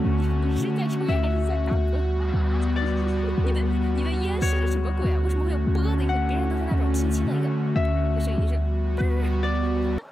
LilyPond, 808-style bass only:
\new Staff \with { instrumentName = "808-style bass" } { \clef bass \time 4/4 \key d \major \tempo 4 = 144 d,4~ d,16 d4~ d16 d,4. | d,4. d,2~ d,8 | d,2 e,16 d,16 d,4. | d,4. d,2~ d,8 |
d,4~ d,16 d4~ d16 d,4. | d,4. d,2~ d,8 | }